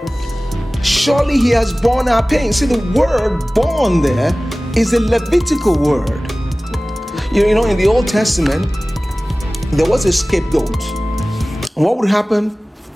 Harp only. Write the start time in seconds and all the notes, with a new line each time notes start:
Already playing: C5 E5
0.07 B5
0.96 D#6
1.30 E6
1.41 D#6
1.63 E6
1.85 B5
2.74 D#6
3.08 E6
3.18 B5
3.62 C6
4.51 D#6
4.86 E6
4.96 D#6
5.18 E6
5.41 C6
6.30 D#6
6.64 E6
6.74 C6
7.18 B5
8.07 D#6
8.41 E6
8.52 D#6
8.74 E6
8.96 B5
9.85 D#6
10.19 E6
10.29 B5
10.74 C6
11.63 D#6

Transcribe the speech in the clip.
Surely he has borne our pains. See, the word borne there is a Levitical word. You know, in the Old Testament, there was a scapegoat. What would happen?